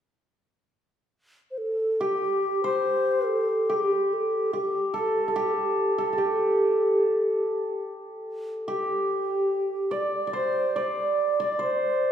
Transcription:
1.51 C5
1.58 A4
2.00 G4
2.64 C5
3.27 A4
3.70 G4
4.13 A4
4.52 G4
4.94 A4
5.28 A4
5.35 G4
5.49 A4
5.54 G4
5.97 A4
6.13 A4
6.17 G4
8.67 G4
9.91 D5
10.27 D5
10.33 C5
10.76 D5
11.40 D5
11.59 C5

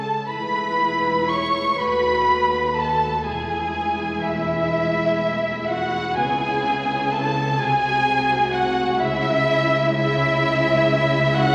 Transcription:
Already playing: A4 A5
0.29 E1 E2 G#3 E4 B4 B5
1.29 C#5 C#6
1.77 D#2 A3 F#4 B4 B5
2.77 A4 A5
3.25 E1 E2 G#3 E4 G#4 G#5
4.23 E4 E5
5.68 F#4 F#5
6.18 C#2 C#3 B3 G#4 G#5
7.13 A4 A5
7.58 C2 C3 G#3 F#4 G#4 G#5
8.52 F#4 F#5
9.01 C#2 C#3 E4 E5
9.97 E4 E5
11.37 F#4 F#5

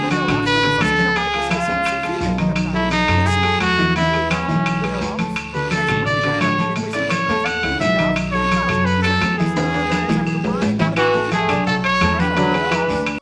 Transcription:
Already playing: D2 D3 D4 F#4 G#4
0.11 F#4, high conga, high timbale, short guiro, maracas
0.28 A1 D3 D4 F#4, high conga, low conga, high timbale, short guiro, claves, maracas
0.46 B4, high conga, long guiro, maracas
0.63 D3 D4 F#4, high conga, high timbale, maracas
0.80 C#2 A4, high conga, high timbale, low timbale, short guiro, claves, maracas
0.98 C#3 C#4 C#5, high conga, short guiro, maracas
1.16 C#3 C#4 G#4 C#5, high conga, high timbale, long guiro, maracas
1.33 F3 F4 G#4, high conga, high timbale, maracas
1.51 F4, high conga, high timbale, short guiro, claves, maracas
1.68 C#2 C#3 C#4 C#5, short guiro, maracas
1.85 high conga, high timbale, long guiro, claves, maracas
2.03 C#2 F3 F4 G#4, high conga, high timbale, maracas
2.20 B1, high conga, short guiro, maracas
2.38 D#3 D#4 D#5, high conga, high timbale, short guiro, maracas
2.56 high conga, high timbale, long guiro, claves, maracas
2.73 F#3 E4 F#4 A4, high conga, maracas
2.91 D#4, high conga, high timbale, short guiro, maracas
3.08 F#2 F#3 F#4 A4, high conga, low conga, high timbale, short guiro, claves, maracas
3.26 G#4, high conga, low conga, long guiro, maracas
3.43 F#3 F#4 A4, high conga, high timbale, maracas
3.60 E2 F#4, high conga, high timbale, low timbale, short guiro, claves, maracas
3.78 E3 E4 E5, high conga, short guiro, maracas
3.96 E3 E4 E5, high timbale, long guiro, maracas
4.13 G#3 G#4 B4, high conga, high timbale, maracas
4.30 C#4, high conga, high timbale, short guiro, claves, maracas
4.48 B1 E3 E4 E5, high conga, short guiro, maracas
4.66 high conga, high timbale, long guiro, claves, maracas
4.83 G#3 G#4 B4, high conga, high timbale, maracas
5.01 D2, high conga, low timbale, short guiro, maracas
5.19 A2 A3 A4, high conga, high timbale, short guiro, maracas
5.36 high conga, high timbale, long guiro, claves, maracas
5.54 D3 D4 F#4 B4, high conga, maracas
5.71 A4, high conga, high timbale, short guiro, maracas
5.88 A1 D3 D4 F#4, high conga, low conga, high timbale, short guiro, claves, maracas
6.06 D5, high conga, low conga, long guiro, maracas
6.24 D3 D4 F#4, high conga, high timbale, maracas
6.41 A1 C#5, high conga, high timbale, low timbale, short guiro, claves, maracas
6.58 A2 A3 A4, high conga, short guiro, maracas
6.76 A2 A3 A4, high conga, high timbale, long guiro, maracas
6.93 C#3 C#4 E4 D5, high conga, high timbale, maracas
7.10 C#5, high conga, high timbale, short guiro, claves, maracas
7.28 E2 A2 A3 A4, high conga, short guiro, maracas
7.45 F#5, high conga, high timbale, long guiro, claves, maracas
7.63 C#2 C#3 C#4 E4, high conga, high timbale, maracas
7.80 B1 E5, high conga, low timbale, short guiro, maracas
7.98 D#3 D#4 D#5, high conga, high timbale, short guiro, maracas
8.16 high conga, high timbale, long guiro, claves, maracas
8.32 F#3 F#4 A4 C#5, high conga, maracas
8.51 high conga, high timbale, short guiro, maracas
8.68 F#2 F#3 F#4 A4, high conga, low conga, high timbale, short guiro, claves, maracas
8.85 B4, high conga, long guiro, maracas
9.02 F#3 F#4 A4, high conga, high timbale, maracas
9.21 E2, high conga, high timbale, low timbale, short guiro, claves, maracas
9.38 E3 E4 G#4 E5, high conga, short guiro, maracas
9.56 E3 E4 E5, high conga, high timbale, long guiro, maracas
9.74 G#3 G#4 B4, high conga, high timbale, maracas
9.91 high conga, high timbale, short guiro, claves, maracas
10.08 B1 E3 E4 E5, high conga, low timbale, short guiro, maracas
10.27 high conga, long guiro, claves, maracas
10.43 B1 G#3 G#4 B4, high conga, low timbale, maracas
10.61 A1, high conga, low timbale, short guiro, maracas
10.79 E3 E4 E5, high conga, low timbale, short guiro, maracas
10.96 E3 F#4, high conga, high timbale, long guiro, claves, maracas
11.14 A3 A4 A5, high conga, maracas
11.31 A3 G#4, high conga, high timbale, short guiro, maracas
11.48 B1 D4 D5 D6, high conga, low conga, high timbale, short guiro, claves, maracas
11.66 F#3 F#4 A4 F#5, high conga, low conga, long guiro, maracas
11.84 C#5, high conga, high timbale, maracas
12.01 E2 A3 A4 A5, high conga, high timbale, low timbale, short guiro, claves, maracas
12.19 D3 B4, high conga, short guiro, maracas
12.36 D3 F#3 D4 D5, high conga, high timbale, long guiro, maracas
12.54 G#3 G#4 G#5, high conga, high timbale, maracas
12.71 E3, high conga, high timbale, short guiro, claves, maracas
12.88 D2 D4 D5 D6, high conga, short guiro, maracas
13.06 high conga, high timbale, long guiro, claves, maracas

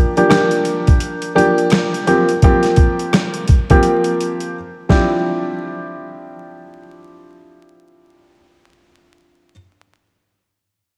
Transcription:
Already playing: F3 A#3 D4 G4
0.17 F3 A#3 D4 G4, closed hi-hat
0.29 F3 A#3 D4 G4, cross-stick, snare, closed hi-hat
0.51 closed hi-hat
0.65 closed hi-hat
0.87 kick, closed hi-hat
1.00 closed hi-hat
1.22 closed hi-hat
1.35 F3 A#3 D4 G4, closed hi-hat
1.58 closed hi-hat
1.70 cross-stick, snare, closed hi-hat
1.94 closed hi-hat
2.07 F3 A#3 C4 G4, closed hi-hat
2.29 closed hi-hat
2.42 F3 A#3 C4 G4, kick, closed hi-hat
2.63 snare, closed hi-hat
2.76 kick, closed hi-hat
2.99 closed hi-hat
3.13 cross-stick, snare, closed hi-hat
3.34 closed hi-hat
3.48 kick, closed hi-hat
3.70 F3 A#3 C4 G4, kick, closed hi-hat
3.83 closed hi-hat
4.04 closed hi-hat
4.21 closed hi-hat
4.40 closed hi-hat
4.89 F3 C4 D4 E4 G4, kick, snare

